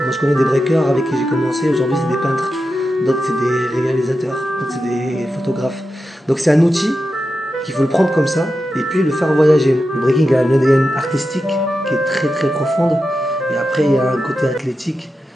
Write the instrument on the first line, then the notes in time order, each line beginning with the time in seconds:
clarinet
Already playing: A4
0.34 G4
0.53 F#4
0.94 E4
1.12 D4
1.32 E4
1.72 F#4
1.91 E3
2.11 G4
2.51 E4
2.71 F#4
3.10 G4
3.49 A4
3.71 E4
3.89 F#4
4.30 G4
4.69 B3
5.11 G3
6.74 G4
7.12 A4
7.53 B4
7.74 D5
7.93 C5
8.34 B4
8.72 A4
8.94 F#4
9.11 G4
9.49 F#4
9.88 G4
10.09 F#4
10.26 E4
10.64 A4
11.04 B4
11.43 G3
11.66 D5
11.84 C5
12.24 D5
12.63 E5
13.01 D5
13.40 C5
13.79 G3
13.98 G4
14.17 A4
14.36 C5
14.54 B4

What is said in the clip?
Moi je connais des breakers avec qui j'ai commencé, aujourd'hui c'est des peintres, d'autres c'est des réalisateurs, d'autres c'est des photographes. Donc c'est un outil qu'il faut le prendre comme ça et puis le faire voyager. Le breaking a un ADN artistique qui est très très profonde et après il y a un côté athlétique